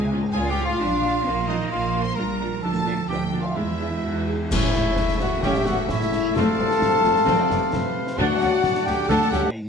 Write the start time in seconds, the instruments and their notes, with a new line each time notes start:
Already playing: double bass section C#2, cello section G#3, violin section G#5
0.12 viola section C#4 F4
0.33 double bass section C#2, viola section C#4 F4, cello section F4, cor anglais G#4, violin section G#5
0.48 cor anglais G4, violin section G5
0.58 viola section C#4 F4
0.63 cor anglais F4, violin section F5
0.80 double bass section A#1, cello section D4, viola section D4 F4
1.04 viola section D4 F4
1.26 double bass section A#1, cello section A#3, viola section D4 F4
1.48 viola section D4 F4, cor anglais D#4, violin section D#5
1.70 double bass section A#1, viola section D4 F4, cor anglais F4, violin section F5
1.95 viola section D4 F4
2.01 cor anglais C5, violin section C6
2.15 double bass section A#1, cello section G3, viola section D4 F4, cor anglais A#4, violin section A#5
2.40 viola section D4 F4
2.62 double bass section D2, cello section F3, viola section D4 F4, cor anglais A4, violin section A5
2.86 viola section D4 F4
3.09 double bass section D2, viola section D4 F4, cor anglais G4, violin section G5
3.33 viola section D4 F4
3.40 cor anglais F4, violin section F5
3.55 double bass section E2, cello section G#3, viola section D4 G#4, cor anglais E4, violin section E5
3.79 viola section D4 G#4
4.02 double bass section E2, viola section F#4
4.27 viola section G#4
4.50 double bass section A1, cello section A2, trombone section C#3 A3, viola section A3 C#4, french horn section E4, trumpet E4, cor anglais C#5, violin section C#5 E5, flute E5, clarinet E5, concert bass drum, crash
4.74 double bass section A1, cello section A2, viola section G3 B3, snare
4.96 violin section E5, concert bass drum, snare
5.08 snare
5.20 double bass section A1, cello section A2, viola section E3 A3, trumpet F#4, french horn section F#4, violin section F#5, flute F#5, snare
5.42 double bass section A1, cello section A2, viola section A3 C#4, trumpet G4, french horn section G4, violin section E5 G5, flute G5, concert bass drum, snare
5.54 snare
5.66 double bass section A1, cello section A2, viola section G3 B3, trumpet F#4, french horn section F#4, violin section F#5, flute F#5, snare
5.87 double bass section A1, viola section A3 C#4, trumpet E4, french horn section E4, cor anglais C#5, clarinet E5, violin section E5, flute E5, concert bass drum, snare
5.91 cello section A2
6.01 snare
6.12 snare
6.36 double bass section F1, cello section F2, trombone section C3, viola section A3 C4, trumpet A4, french horn section A4, cor anglais C5, violin section D5 A5, clarinet F5, flute A5, concert bass drum, snare
6.58 double bass section F1, cello section F2, viola section G3 B3
6.71 snare
6.82 violin section C5, concert bass drum, snare
7.03 double bass section F1, cello section F2, viola section F3 A3, snare
7.16 snare
7.26 double bass section F1, cello section F2, viola section A3 C4, violin section D5, concert bass drum, snare
7.50 double bass section F1, cello section F2, viola section G3 B3, snare
7.72 double bass section F1, cello section F2, viola section A3 C4, cor anglais B4, violin section C5, concert bass drum, snare
8.07 snare
8.18 cello section D2, double bass section D2, trombone section D3 A3, viola section A3 D4, french horn section F#4, trumpet F#4, violin section D5 F#5, clarinet F#5, flute F#5, cor anglais A5, concert bass drum
8.40 cello section D2, double bass section D2, viola section G3 C#4, snare
8.63 concert bass drum, snare
8.75 snare
8.86 cello section D2, double bass section D2, viola section F#3 A3, french horn section G4, trumpet G4, flute G5, violin section G5, snare
9.09 cello section D2, double bass section D2, viola section A3 D4, trumpet A4, french horn section A4, clarinet F#5, violin section F#5 A5, flute A5, cor anglais A5, concert bass drum, snare
9.22 snare
9.31 cello section D2, double bass section D2, viola section G3 C#4, trumpet G4, french horn section G4, flute G5, violin section G5, snare